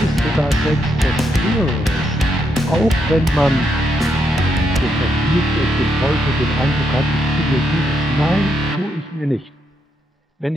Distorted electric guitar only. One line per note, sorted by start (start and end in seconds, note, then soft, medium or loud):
0.01 0.18 D2 medium
0.18 0.34 A#2 medium
0.35 0.50 D2 medium
0.51 0.66 D2 medium
0.67 0.82 D2 medium
0.84 1.00 D2 medium
1.00 1.16 D#2 medium
1.17 1.34 D2 medium
1.34 1.51 A2 medium
1.51 1.67 D2 medium
1.68 1.85 D2 medium
1.86 2.03 D#2 loud
2.03 2.20 D2 medium
2.20 2.37 F#2 loud
2.39 2.55 D2 medium
2.56 2.73 D2 medium
2.75 2.90 D2 medium
2.90 3.08 D#2 medium
3.09 3.26 D2 medium
3.27 3.44 D#2 medium
3.45 3.61 A2 medium
3.62 3.99 D2 medium
3.99 4.37 D#2 medium
4.37 4.74 F#2 medium
4.75 8.70 D2 medium
4.75 8.71 A2 medium
4.75 8.73 D3 medium